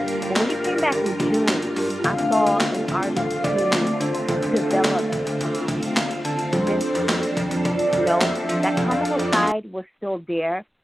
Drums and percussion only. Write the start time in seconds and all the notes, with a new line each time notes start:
0.08 closed hi-hat
0.22 closed hi-hat
0.36 snare, clap, closed hi-hat
0.50 closed hi-hat
0.64 closed hi-hat
0.78 closed hi-hat
0.92 closed hi-hat
1.06 closed hi-hat
1.20 kick, closed hi-hat
1.34 closed hi-hat
1.48 snare, clap, closed hi-hat
1.62 closed hi-hat
1.76 open hi-hat
1.90 closed hi-hat
2.04 kick, closed hi-hat
2.18 closed hi-hat
2.32 closed hi-hat
2.47 closed hi-hat
2.60 snare, clap, closed hi-hat
2.75 closed hi-hat
2.88 kick, closed hi-hat
3.03 closed hi-hat
3.17 kick, closed hi-hat
3.31 closed hi-hat
3.44 kick, closed hi-hat
3.58 closed hi-hat
3.73 snare, clap, closed hi-hat
3.87 closed hi-hat
4.01 closed hi-hat
4.15 closed hi-hat
4.28 kick, closed hi-hat
4.43 closed hi-hat
4.56 closed hi-hat
4.71 closed hi-hat
4.84 snare, clap, closed hi-hat
4.99 closed hi-hat
5.12 kick, closed hi-hat
5.27 closed hi-hat
5.41 closed hi-hat
5.55 closed hi-hat
5.68 kick, closed hi-hat
5.83 closed hi-hat
5.97 snare, clap, closed hi-hat
6.11 closed hi-hat
6.25 closed hi-hat
6.39 closed hi-hat
6.53 kick, closed hi-hat
6.67 closed hi-hat
6.81 closed hi-hat
6.95 closed hi-hat
7.09 snare, clap, closed hi-hat
7.23 closed hi-hat
7.37 kick, closed hi-hat
7.51 closed hi-hat
7.65 kick, closed hi-hat
7.79 closed hi-hat
7.93 kick, closed hi-hat
8.07 closed hi-hat
8.21 snare, clap, closed hi-hat
8.35 closed hi-hat
8.49 closed hi-hat
8.63 closed hi-hat
8.77 kick, closed hi-hat
8.91 closed hi-hat
9.05 closed hi-hat
9.19 closed hi-hat
9.33 snare, clap, closed hi-hat
9.47 closed hi-hat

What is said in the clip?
But when he came back in June, I saw an artist who developed um, mentally. You know, that comical side was still there,